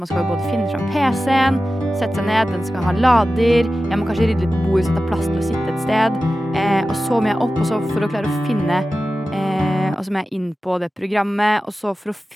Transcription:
steel-string acoustic guitar
0.10 G2 G4
0.44 D4
0.78 G3
1.12 B3
1.46 G2
1.80 D4
2.14 G3
2.48 B3
2.82 E2 G4
3.15 B3
3.50 E3
3.84 G3
4.17 E2
4.52 B3
4.85 E3
5.19 G3
5.53 C3 G4
5.86 C4
6.21 E3
6.54 G3
6.89 C3
7.22 C4
7.56 E3
7.89 D3
8.24 D3 F#4
8.59 D4
8.92 A3
9.26 A3
9.59 D3

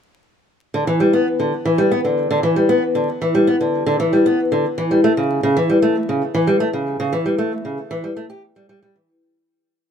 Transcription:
steel-string acoustic guitar
0.74 D3
0.87 E3
1.00 G3
1.13 B3
1.40 D3
1.65 E3
1.78 G3
1.91 B3
2.05 D3
2.31 D3
2.43 E3
2.56 G3
2.69 B3
2.95 D3
3.22 E3
3.35 G3
3.47 B3
3.61 D3
3.86 D3
4.00 E3
4.13 G3
4.26 B3
4.52 D3
4.78 E3
4.91 G3
5.04 A3
5.17 C#3
5.43 C#3
5.57 E3
5.70 G3
5.82 A3
6.09 C#3
6.34 E3
6.47 G3
6.60 A3
6.73 C#3
7.00 C#3
7.13 E3
7.26 G3
7.38 A3
7.65 C#3
7.91 E3
8.04 G3
8.17 A3
8.30 G4
8.56 G3
8.69 G3
8.82 G3
8.96 E3

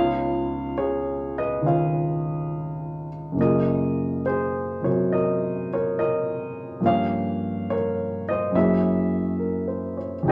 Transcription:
grand piano
Already playing: C#2 C#3 B3 D#4 F4 C#5 F5
0.78 G#4 C#5
1.38 B4 D#5
1.62 D#3 C#4 F4
1.66 C#5 F5
3.32 F#2 C#3
3.37 A#3 F4 A#4 D#5
3.43 G#4
4.26 G#4 C5
4.82 C3 F#3 F#4 A#4 C#5
5.13 A#4 D#5
5.73 A#4 C#5
5.99 A#4 D#5
6.80 G2 F3 A#3 C#4
6.85 G4 C#5 F5
7.70 A#4 C#5
8.29 C5 D#5
8.51 F#2 F#3 A#3 E4 E5
8.57 G#4 C#5
9.39 A#4
9.68 C5
9.97 C#5
10.23 F2 F3 G#3 D#4
10.28 G5

